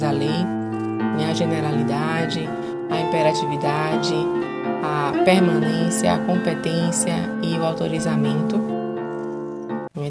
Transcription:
0.00 0.26 A2 medium
0.00 2.42 E4 medium
0.27 0.98 A2 medium
0.72 1.43 G4 medium
1.00 1.71 A2 medium
1.45 2.42 G4 soft
1.71 2.15 A#2 medium
2.16 2.45 C#3 medium
2.45 3.18 D2 medium
2.45 2.89 F4 medium
2.89 3.63 F4 soft
2.89 3.66 A4 loud
3.19 3.90 D2 medium
3.63 3.91 F4 soft
3.68 3.91 G4 medium
3.91 4.63 D2 medium
3.91 4.39 F4 medium
4.35 5.35 C4 soft
4.41 5.12 G4 medium
4.64 5.35 D2 medium
4.64 5.13 F4 medium
5.13 5.60 F4 medium
5.35 6.08 D2 medium
5.35 5.79 A3 medium
5.62 6.33 C4 medium
5.79 6.53 A3 soft
6.08 6.80 D2 medium
6.34 8.50 C4 medium
6.54 7.23 A3 soft
6.80 7.51 D2 medium
7.23 7.96 A3 medium
7.51 8.24 D2 medium
7.97 9.88 A3 medium
8.25 8.96 D2 medium
8.69 9.88 F4 medium
8.97 9.69 D2 medium
9.69 9.88 D2 medium

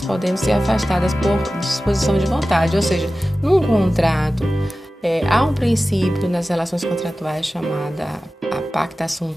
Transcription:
0.02 0.18 C3 medium
0.02 2.78 G3 medium
0.02 2.78 C4 medium
0.02 2.78 E4 medium
0.02 closed hi-hat medium
0.27 closed hi-hat medium
0.42 0.79 C2 loud
0.42 0.58 E3 medium
0.42 0.64 E4 medium
0.42 0.64 G4 medium
0.42 0.64 C5 medium
0.42 closed hi-hat medium
0.65 closed hi-hat soft
0.82 1.42 D2 medium
0.82 cross-stick loud
0.82 closed hi-hat loud
1.05 1.16 B2 medium
1.21 1.38 C3 medium
1.21 1.43 E4 medium
1.21 1.44 G4 medium
1.21 1.44 C5 medium
1.21 closed hi-hat medium
1.45 closed hi-hat medium
1.62 1.78 C3 medium
1.62 closed hi-hat medium
1.86 2.01 C2 medium
2.02 2.39 D2 medium
2.02 2.18 D3 medium
2.02 2.24 E4 medium
2.02 2.24 G4 medium
2.02 2.24 C5 medium
2.02 closed hi-hat medium
2.26 closed hi-hat medium
2.42 3.18 E2 medium
2.42 2.58 E3 medium
2.42 cross-stick loud
2.42 closed hi-hat medium
2.65 2.77 E3 medium
2.65 closed hi-hat medium
2.81 2.98 D3 medium
2.81 3.04 E4 medium
2.81 3.04 G4 medium
2.81 3.04 C5 loud
2.81 open hi-hat medium
3.22 3.82 G1 medium
3.62 3.84 D4 medium
3.62 3.84 G4 medium
3.62 3.84 B4 medium
3.86 4.01 A1 medium
4.03 4.39 B1 medium
4.42 4.64 G1 medium
4.42 4.64 D4 medium
4.42 4.64 G4 medium
4.42 4.64 B4 medium
5.22 5.59 G1 medium
5.22 5.44 D4 medium
5.22 5.44 G4 medium
5.22 5.45 B4 loud
5.63 6.22 G1 medium
6.02 6.24 D4 medium
6.02 6.24 G4 medium
6.02 6.24 B4 medium
6.82 7.04 E4 medium
6.82 7.04 G4 medium
6.82 7.05 C5 medium
7.63 7.84 E4 medium
7.63 7.85 G4 medium
7.63 7.85 C5 medium
8.43 8.64 E4 medium
8.43 8.65 G4 medium
8.43 8.65 C5 medium

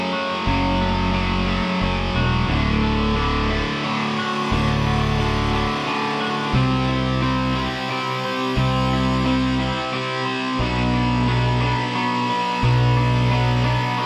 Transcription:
0.00 0.12 F#2 medium
0.00 0.44 F#2 loud
0.00 0.45 C#3 loud
0.00 0.46 F#3 loud
0.00 1.14 F#3 medium
0.00 0.81 A3 medium
0.00 1.82 C#4 medium
0.13 2.15 F#4 medium
0.45 1.59 F#1 loud
0.45 1.11 F#2 loud
0.45 2.15 F#2 medium
0.45 1.11 C#3 loud
0.45 1.13 F#3 loud
0.81 1.48 A3 medium
1.12 1.45 F#2 medium
1.12 1.46 C#3 loud
1.12 1.47 F#3 loud
1.12 3.16 F#3 medium
1.46 1.79 F#2 medium
1.46 1.81 C#3 medium
1.46 1.82 F#3 loud
1.46 2.83 A3 medium
1.81 2.11 F#1 medium
1.81 2.46 F#2 medium
1.81 2.47 C#3 medium
1.81 2.49 F#3 loud
1.81 2.52 C#4 medium
2.14 2.45 E1 medium
2.14 4.18 F#4 medium
2.48 3.62 D1 loud
2.48 3.15 D2 loud
2.48 4.17 D2 medium
2.48 3.15 A2 loud
2.48 3.17 D3 loud
2.48 6.50 F#4 medium
2.48 6.51 C#5 medium
2.48 6.50 F#5 medium
2.48 6.50 A5 medium
2.83 3.49 A3 medium
3.15 3.49 D2 medium
3.15 3.50 A2 medium
3.15 4.85 D3 medium
3.15 3.50 D3 loud
3.50 3.82 D2 medium
3.50 3.83 A2 loud
3.50 3.84 D3 medium
3.50 4.85 A3 medium
3.84 4.49 D2 loud
3.84 4.51 A2 loud
3.84 4.51 D3 loud
3.84 5.53 C#4 medium
4.18 5.87 F#4 medium
4.51 5.64 D1 loud
4.51 5.17 D2 loud
4.51 6.21 D2 medium
4.51 5.18 A2 loud
4.51 5.19 D3 loud
4.87 5.52 A3 medium
5.18 5.50 D2 medium
5.18 5.51 A2 medium
5.18 6.54 D3 medium
5.18 5.52 D3 loud
5.52 5.84 D2 medium
5.52 5.85 A2 loud
5.52 5.85 D3 loud
5.52 6.54 A3 medium
5.85 6.51 D2 medium
5.85 6.52 A2 loud
5.85 6.52 D3 loud
5.85 6.54 C#4 medium
6.20 6.54 F#4 medium
6.52 7.67 C2 loud
6.52 7.21 C3 loud
6.52 8.23 C3 medium
6.52 7.21 G3 loud
6.52 7.22 C4 loud
6.52 10.55 G4 medium
6.52 10.55 C5 medium
6.52 10.55 E5 medium
6.52 14.05 B5 medium
6.88 7.55 E4 medium
7.21 7.53 C3 medium
7.21 7.54 G3 loud
7.21 8.91 C4 medium
7.21 7.54 C4 loud
7.54 7.88 C3 loud
7.54 7.88 G3 medium
7.54 7.89 C4 loud
7.54 8.92 E4 medium
7.89 8.55 C3 loud
7.89 8.55 G3 loud
7.89 8.56 C4 loud
7.89 9.59 G4 medium
8.25 9.93 C5 medium
8.56 9.70 C2 loud
8.56 9.23 C3 loud
8.56 10.27 C3 medium
8.56 9.24 G3 loud
8.56 9.24 C4 loud
8.93 9.59 E4 medium
9.24 9.57 C3 medium
9.24 9.58 G3 medium
9.24 9.58 C4 loud
9.24 10.60 C4 medium
9.58 9.92 C3 medium
9.58 9.92 G3 loud
9.58 9.93 C4 medium
9.58 10.60 E4 medium
9.93 10.58 C3 medium
9.93 10.58 G3 loud
9.93 10.58 C4 loud
9.93 10.60 G4 medium
10.25 10.59 C5 medium
10.59 11.73 B1 loud
10.59 11.27 B2 loud
10.59 12.29 B2 medium
10.59 11.28 F#3 loud
10.59 11.28 B3 loud
10.59 14.05 A4 medium
10.59 14.05 D5 medium
10.59 14.05 F#5 medium
10.94 11.60 D4 medium
11.27 11.60 B2 loud
11.27 11.61 F#3 loud
11.27 12.97 B3 medium
11.27 11.61 B3 loud
11.61 11.93 B2 medium
11.61 11.94 F#3 medium
11.61 11.94 B3 medium
11.61 12.96 D4 medium
11.94 12.61 B2 loud
11.94 12.63 F#3 loud
11.94 12.62 B3 loud
11.94 13.97 F#4 medium
12.30 13.98 B4 medium
12.62 13.76 B1 loud
12.62 13.29 B2 loud
12.62 14.05 B2 medium
12.62 13.30 F#3 loud
12.62 13.30 B3 loud
12.97 13.63 D4 medium
13.30 13.62 B2 medium
13.30 13.64 F#3 medium
13.30 14.05 B3 medium
13.30 13.64 B3 loud
13.64 13.97 B2 medium
13.64 13.98 F#3 medium
13.64 13.98 B3 loud
13.64 14.05 D4 medium
13.98 14.05 B2 loud
13.98 14.05 F#3 medium
13.98 14.05 B3 loud
13.98 14.05 F#4 medium

